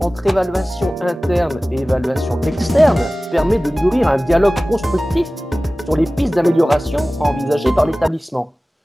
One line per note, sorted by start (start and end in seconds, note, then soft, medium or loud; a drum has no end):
0.00 0.30 A#1 medium
0.00 0.83 A#2 medium
0.00 0.81 A#3 medium
0.00 0.84 D#4 medium
0.00 0.83 G#4 medium
0.00 0.44 C5 loud
0.00 low bongo medium
0.00 shaker loud
0.16 shaker medium
0.28 0.54 C2 loud
0.28 kick loud
0.28 clap medium
0.28 high bongo medium
0.28 shaker medium
0.43 0.55 C5 medium
0.43 0.55 F5 medium
0.43 shaker medium
0.55 0.81 A#1 loud
0.55 0.70 D#5 medium
0.55 0.69 G#5 medium
0.55 cross-stick medium
0.55 open hi-hat medium
0.55 low conga medium
0.55 shaker medium
0.70 0.96 F5 medium
0.70 0.95 A#5 medium
0.70 shaker medium
0.81 1.68 D#3 medium
0.81 1.68 A#3 medium
0.81 1.68 F4 medium
0.81 1.68 G4 medium
0.81 1.69 D5 loud
0.81 kick loud
0.81 low conga medium
0.81 shaker medium
0.97 shaker medium
1.08 shaker loud
1.23 1.61 D#2 loud
1.23 cross-stick loud
1.23 low bongo medium
1.23 shaker medium
1.36 kick loud
1.36 high bongo medium
1.36 shaker medium
1.50 cross-stick medium
1.50 shaker medium
1.62 1.88 D2 loud
1.62 low bongo soft
1.62 shaker medium
1.77 low bongo medium
1.77 shaker medium
1.89 2.03 D2 medium
1.89 kick loud
1.89 low conga medium
1.89 shaker medium
2.04 cross-stick loud
2.04 shaker medium
2.15 2.30 D#2 loud
2.15 2.81 D#3 loud
2.15 2.81 A#3 medium
2.15 2.81 F4 medium
2.15 2.23 F#4 medium
2.15 2.43 D#5 loud
2.15 cross-stick medium
2.15 low bongo medium
2.15 shaker loud
2.23 2.85 G4 medium
2.31 2.42 D#2 medium
2.31 shaker medium
2.43 kick loud
2.43 snare medium
2.43 high bongo medium
2.43 shaker medium
2.52 snare medium
2.57 2.69 D2 loud
2.57 2.69 D5 medium
2.57 2.69 G5 medium
2.57 snare medium
2.57 shaker medium
2.69 2.84 D#2 medium
2.69 2.84 F5 medium
2.69 2.83 A#5 medium
2.69 snare medium
2.69 open hi-hat medium
2.69 low conga medium
2.69 shaker loud
2.78 snare loud
2.84 2.96 D2 medium
2.84 3.10 D5 medium
2.84 3.10 G5 medium
2.84 snare loud
2.84 shaker medium
2.95 4.82 D#3 medium
2.95 3.82 F3 medium
2.95 4.82 G#3 medium
2.95 3.82 C4 medium
2.95 7.21 C4 medium
2.95 4.82 F4 loud
2.95 3.82 G4 medium
2.95 3.83 G#4 medium
2.95 3.83 D#5 medium
2.95 3.39 F5 medium
2.95 kick loud
2.95 crash medium
2.95 low conga medium
3.11 shaker medium
3.23 shaker loud
3.37 3.75 F1 loud
3.37 3.74 A#5 medium
3.37 cross-stick loud
3.37 low bongo medium
3.37 shaker medium
3.50 kick medium
3.50 high bongo medium
3.50 shaker medium
3.65 cross-stick medium
3.65 shaker medium
3.76 4.28 G#1 medium
3.76 4.01 G#5 loud
3.76 low bongo medium
3.76 shaker medium
3.92 low bongo medium
3.92 shaker medium
4.03 4.42 G#5 loud
4.03 kick loud
4.03 low conga medium
4.03 shaker medium
4.18 shaker medium
4.29 4.56 F1 loud
4.29 4.83 F3 medium
4.29 4.82 C4 medium
4.29 4.84 F4 medium
4.29 4.84 G#4 medium
4.29 4.84 D5 medium
4.29 low bongo medium
4.29 shaker loud
4.45 4.81 G#5 loud
4.45 shaker medium
4.57 4.83 G#1 medium
4.57 kick loud
4.57 clap loud
4.57 high bongo medium
4.57 shaker medium
4.72 shaker medium
4.83 5.10 C2 loud
4.83 5.69 C3 medium
4.83 7.23 D3 medium
4.83 8.08 A#3 medium
4.83 5.70 C4 medium
4.83 5.70 E4 medium
4.83 7.23 E4 medium
4.83 5.70 A#4 medium
4.83 5.71 D5 medium
4.83 4.97 C6 loud
4.83 cross-stick medium
4.83 open hi-hat medium
4.83 low conga medium
4.83 shaker medium
4.98 6.01 A#5 loud
4.98 shaker medium
5.11 kick loud
5.11 low conga medium
5.11 shaker medium
5.25 shaker medium
5.37 shaker loud
5.52 5.90 C2 medium
5.52 cross-stick loud
5.52 low bongo medium
5.52 shaker medium
5.64 kick loud
5.64 high bongo medium
5.64 shaker medium
5.79 cross-stick loud
5.79 shaker medium
5.91 6.43 A#1 medium
5.91 low bongo medium
5.91 shaker medium
6.06 low bongo medium
6.06 shaker medium
6.18 kick loud
6.18 low conga medium
6.18 shaker medium
6.32 cross-stick loud
6.32 shaker medium
6.43 7.09 C3 medium
6.43 7.09 C4 medium
6.43 7.10 E4 medium
6.43 7.10 A#4 medium
6.43 7.10 D5 loud
6.43 cross-stick loud
6.43 low bongo medium
6.43 shaker loud
6.59 shaker medium
6.71 kick loud
6.71 clap medium
6.71 high bongo medium
6.71 shaker medium
6.86 6.97 A#1 medium
6.86 shaker medium
6.98 7.24 C2 medium
6.98 cross-stick medium
6.98 open hi-hat medium
6.98 low conga medium
6.98 shaker medium
7.13 shaker medium
7.23 8.08 A#2 medium
7.23 8.08 D#3 medium
7.23 8.08 G#3 medium
7.23 8.08 A#3 medium
7.23 8.08 D#4 medium
7.23 8.08 F4 medium
7.23 8.08 G#4 medium
7.23 8.08 C5 medium
7.23 7.67 G#5 loud
7.23 kick loud
7.23 low conga medium
7.23 shaker medium
7.40 shaker medium
7.51 shaker loud
7.66 8.04 A#1 loud
7.66 8.06 C6 loud
7.66 cross-stick loud
7.66 low bongo medium
7.66 shaker medium
7.78 kick loud
7.78 high bongo medium
7.78 shaker medium
7.93 cross-stick medium
7.93 shaker medium
8.05 8.08 A#5 loud
8.05 low bongo soft